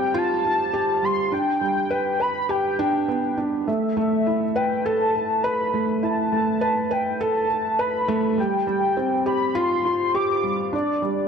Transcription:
Already playing: felt piano G3 C4 G4, soft synth lead G5
0.14 felt piano F4, soft synth lead A5
0.44 felt piano F4
0.73 felt piano G4
1.03 felt piano G3, soft synth lead C6
1.32 felt piano D4, soft synth lead G5
1.61 felt piano G3
1.91 felt piano B4
2.20 felt piano B4, soft synth lead B5
2.49 felt piano G4, soft synth lead G5
2.79 felt piano D4
3.08 felt piano B3
3.37 felt piano D4
3.67 felt piano A3, soft synth lead E5
3.97 felt piano A3
4.27 felt piano E4
4.56 felt piano B4, soft synth lead G5
4.85 felt piano A4, soft synth lead A5
5.15 felt piano A4
5.43 felt piano B4, soft synth lead B5
5.74 felt piano A3
6.03 felt piano E4, soft synth lead A5
6.32 felt piano A3
6.61 felt piano B4
6.91 felt piano B4, soft synth lead G5
7.21 felt piano A4, soft synth lead A5
7.50 felt piano A4
7.79 felt piano B4, soft synth lead B5
8.08 felt piano A3
8.38 felt piano G3, soft synth lead G5
8.67 felt piano G3
8.97 felt piano C4
9.26 felt piano G4, soft synth lead B5
9.55 felt piano F4, soft synth lead C6
9.85 felt piano F4
10.15 felt piano G4, soft synth lead D6
10.43 felt piano G3
10.73 felt piano D4, soft synth lead D5
11.02 felt piano G3

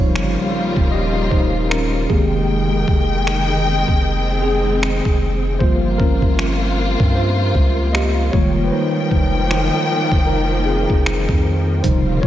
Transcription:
Already playing: 808-style bass D#1, string section C#3 G3 A#3 F4, tine electric piano C#3 F3 G3 C4 D#4 F4 C5 C#5, impact
0.15 808-style bass G1, finger snap
0.76 808-style bass D#1, kick
0.92 tine electric piano G4 D#5
1.31 808-style bass D#1, tine electric piano D#4 C5, kick
1.70 tine electric piano C#4 A#4, finger snap
2.09 808-style bass F1, tine electric piano D#3 G#3 A#3 C4 G4 G#4, string section D#3 G#3 A#3 G5, kick
2.88 808-style bass F1, kick
3.27 finger snap
3.66 string section C4
3.88 808-style bass F1, kick
4.42 tine electric piano C4 G#4
4.83 finger snap
5.05 808-style bass F1, kick
5.59 808-style bass G1, string section C3 A#3 F4, tine electric piano F3 G3 A#3 F4 C5, kick
5.98 808-style bass G1, tine electric piano C#4 A#4, kick
6.22 kick
6.39 finger snap
7.00 808-style bass G2, kick
7.15 tine electric piano F4 C5
7.55 808-style bass C#2, kick
7.87 tine electric piano F5
7.93 tine electric piano G4 D#5, finger snap
8.32 808-style bass F1, tine electric piano D#3 G3 G#3 A#3 F4 C#5, string section D#3 F3 A#3 G5, kick
8.65 tine electric piano B4
8.71 tine electric piano D#4 C5
9.11 808-style bass F1, kick
9.49 tine electric piano D#4 C5, finger snap
10.12 808-style bass F1, kick
10.27 tine electric piano D#4 A#4
10.66 tine electric piano C4 G#4
10.90 808-style bass F1, kick
11.06 finger snap
11.29 808-style bass F2, kick
11.83 808-style bass D#1, tine electric piano C3 C#3 F3 G3 D#4 C5, string section D#3 G3 A#3 F4, kick, closed hi-hat
12.22 808-style bass D#1, tine electric piano F4 C#5, kick

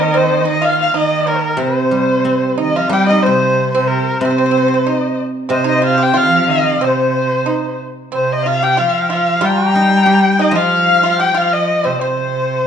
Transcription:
Already playing: cello D#3, guzheng D#3 A#3 D#4, pipa C4, erhu D#5
0.01 erhu A#4
0.14 pipa C4, erhu C5
0.45 pipa D#4
0.50 erhu D#5
0.61 pipa F4, erhu F5
0.79 erhu F5
0.94 cello D#3, pipa D#4, erhu D#5
1.27 pipa A#3, erhu A#4
1.57 guzheng C3, cello C3, pipa C4, erhu C5
1.62 erhu C5
1.91 guzheng G3
2.25 guzheng C4
2.58 cello D#3, pipa D#4, erhu D#5
2.76 cello F3, pipa F4, erhu F5
2.89 guzheng G3, cello G3, pipa G4 A#4, erhu G5
3.06 pipa F4, erhu D#5
3.11 pipa D#4
3.23 pipa C4, erhu C5
3.28 cello C3
3.71 pipa C4, erhu C5
3.77 cello C3
3.88 erhu A#4
4.21 guzheng C3, cello C3, erhu C5
4.25 pipa C4
4.31 pipa C4
4.38 pipa C4
4.46 pipa C4
4.51 pipa C4
4.57 pipa C4
4.68 pipa C4
4.74 pipa C4
4.87 pipa D#4, erhu D#5
5.49 guzheng C3, cello C3, pipa C4, erhu C5 D#5
5.64 pipa D#4
5.68 erhu D#5
5.82 pipa F4
5.86 erhu F5
5.98 pipa G4
6.02 erhu G5
6.14 cello F3, pipa F4, erhu F5
6.48 cello D#3, erhu D#5
6.81 cello C3, pipa C4, erhu C5
7.46 pipa D#4
8.12 cello C3, pipa C4, erhu C5
8.33 erhu D#5
8.43 pipa F4, erhu F5
8.47 erhu F5
8.63 pipa G4, erhu G5
8.77 cello F3, pipa F4, erhu F5
9.03 erhu G5
9.10 pipa F4, erhu F5
9.41 guzheng G3, cello G3, pipa F4, erhu G5
9.46 erhu G5
9.50 erhu A#5
9.58 pipa F#4, erhu G5
9.66 pipa G4, erhu A#5
9.74 guzheng D#4, erhu G5
9.81 erhu A#5
9.88 erhu G5
9.97 erhu A#5
10.06 guzheng G4, erhu G5
10.13 erhu A#5
10.20 erhu G5
10.39 pipa D#4, erhu D#5
10.47 guzheng F3, erhu G5
10.53 cello F3, pipa F4, erhu F5
11.03 pipa F4
11.19 pipa G4, erhu G5
11.34 cello F3, pipa F4, erhu F5
11.52 erhu D#5
11.84 cello C3, pipa C4, erhu C5
12.00 cello C3, pipa C4, erhu C5

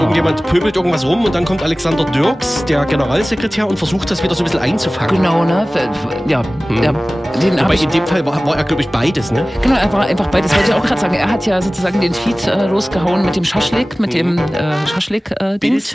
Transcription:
Already playing: upright bass F2, grand piano G3 G4 A#4
0.11 trombone D#4, high conga, high timbale, claves
0.28 grand piano D#3 D#4 D#5, high bongo, high conga
0.44 grand piano G#3 G#4 C5, trombone C4, high bongo, high conga, high timbale
0.60 trombone D4, high bongo, high conga, high timbale, low timbale, claves
0.77 upright bass C2, grand piano G#3 G#4 C5, trombone C4, high bongo, high conga, high timbale
0.93 high bongo, high conga, high timbale, claves
1.10 grand piano G#3 G#4 C5, high bongo, high conga
1.26 upright bass G1, high bongo, low bongo, high conga, high timbale, low timbale
1.42 grand piano D3 D4 D5, high conga
1.58 high bongo, high conga, high timbale, claves
1.76 grand piano F3 F4 G4, high conga
1.91 trombone D4, high bongo, high conga, high timbale, low timbale
2.07 upright bass D2, grand piano D3 D4 D5, high conga, low conga, high timbale, claves
2.23 trombone C4, high bongo, high conga, low conga
2.39 grand piano F3 F4 G4, trombone B3, high conga, high timbale
2.56 upright bass C2, grand piano F3 F4 G4, high bongo, low bongo, high conga, high timbale, low timbale
2.72 trombone C4, high conga, high timbale, claves
2.88 grand piano D#3 D#4 D#5, high bongo, high conga
3.05 grand piano G3 G4 A#4, high conga, high timbale
3.21 high bongo, high conga, high timbale, low timbale, claves
3.37 upright bass G2, grand piano G3 G4 A#4, low bongo, high conga, high timbale
3.53 high conga, high timbale, claves
3.70 grand piano G3 G4 A#4, low bongo, high conga
3.85 upright bass C2, high conga, high timbale, low timbale
4.02 grand piano D#3 D#4 D#5, low bongo, high conga
4.18 trombone C3, cowbell, high conga, low agogo, claves
4.34 trombone A#2, grand piano A#3 A#4 A#5, high conga
4.50 cowbell, high conga, low timbale, low agogo
4.66 upright bass F2, trombone C3, grand piano D#3 D#4 D#5, cowbell, high conga, low conga, low agogo, claves
4.82 cowbell, high conga, low conga
4.99 trombone D3, grand piano G#3 G#4 G#5, high conga
5.14 upright bass D2, trombone D#3, cowbell, high conga, low timbale, low agogo
5.30 grand piano D3 D4 D5, trombone D3, cowbell, high conga, low agogo, claves
5.47 grand piano D3 D4 D5, cowbell, high conga
5.63 trombone D3, high conga
5.79 grand piano G#3 G#4 G#5, cowbell, high conga, low timbale, low agogo, claves
5.95 upright bass G1, grand piano D4 D5 D6, high conga
6.11 grand piano F3 F4 F5, cowbell, high conga, low agogo, claves
6.28 grand piano G3 G4 G5, high conga
6.44 upright bass C2, cowbell, high conga, low timbale, low agogo
6.60 grand piano G3 G4 G5, cowbell, high conga
6.76 trombone C3, cowbell, high conga, low agogo, claves
6.93 trombone A#2, grand piano A#3 A#4 A#5, high conga
7.09 cowbell, high conga, low timbale, low agogo
7.24 upright bass F2, trombone C3, grand piano D#3 D#4 D#5, cowbell, high conga, low conga, low agogo, claves
7.41 cowbell, high conga, low conga
7.57 grand piano G#3 G#4 G#5, high conga
7.73 upright bass D2, trombone D#3, cowbell, high conga, low timbale, low agogo
7.89 grand piano D3 D4 D5, trombone F3, cowbell, high conga, low agogo, claves
8.05 grand piano D3 D4 D5, trombone D#3, cowbell, high conga
8.22 trombone D3, high conga
8.38 grand piano G#3 G#4 G#5, cowbell, high conga, low timbale, low agogo, claves
8.54 upright bass G1, grand piano D4 D5 D6, high conga
8.71 grand piano F3 F4 F5, cowbell, high conga, low agogo, claves
8.87 grand piano G3 G4 G5, high conga
9.02 upright bass C2, cowbell, high conga, low timbale, low agogo
9.19 grand piano G3 G4 G5, cowbell, high conga
9.35 trombone C3, cowbell, high conga, low agogo, claves
9.51 trombone A#2, grand piano A#3 A#4 A#5, high conga
9.67 cowbell, high conga, low timbale, low agogo
9.83 upright bass F2, trombone C3, grand piano D#3 D#4 D#5, cowbell, high conga, low conga, low agogo, claves
10.00 cowbell, high conga, low conga
10.16 trombone D3, grand piano G#3 G#4 G#5, high conga
10.32 upright bass D2, trombone D#3, cowbell, high conga, low timbale, low agogo
10.48 grand piano D3 D4 D5, trombone D3, cowbell, high conga, low agogo, claves
10.64 grand piano D3 D4 D5, cowbell, high conga
10.81 trombone D3, high conga
10.97 grand piano G#3 G#4 G#5, cowbell, high conga, low timbale, low agogo, claves
11.13 upright bass G1, grand piano D4 D5 D6, high conga
11.29 grand piano F3 F4 F5, cowbell, high conga, low agogo, claves
11.46 grand piano G3 G4 G5, high conga
11.61 upright bass C2, cowbell, high conga, low timbale, low agogo
11.78 grand piano G3 G4 G5, cowbell, high conga
11.94 trombone C3, cowbell, high conga, low agogo, claves
12.10 trombone A#2, grand piano A#3 A#4 A#5, high conga
12.26 cowbell, high conga, low timbale, low agogo
12.43 upright bass F2, trombone C3, grand piano D#3 D#4 D#5, cowbell, high conga, low conga, low agogo, claves
12.59 cowbell, high conga
12.76 grand piano G#3 G#4 G#5, high conga
12.91 upright bass D2, trombone D#3, cowbell, high conga, low timbale, low agogo
13.07 grand piano D3 D4 D5, trombone F3, cowbell, high conga, low agogo, claves
13.24 upright bass D2, trombone D3, grand piano D4 F4 G#4, cowbell, low conga, high timbale, claves
13.56 upright bass D2, trombone D3, grand piano D4 F4 G#4, cowbell, low conga, high timbale, claves
13.72 upright bass D2, trombone D3, grand piano D4 F4 G#4, cowbell, low conga, high timbale, claves
14.37 upright bass G1, trombone D3, grand piano F4 G4 B4, cowbell, low conga, high timbale, claves
14.54 cowbell, high conga, low agogo, claves
14.70 grand piano A#3 A#4 A#5, trumpet G4, high conga
14.86 trumpet A#4, cowbell, high conga, low timbale, low agogo

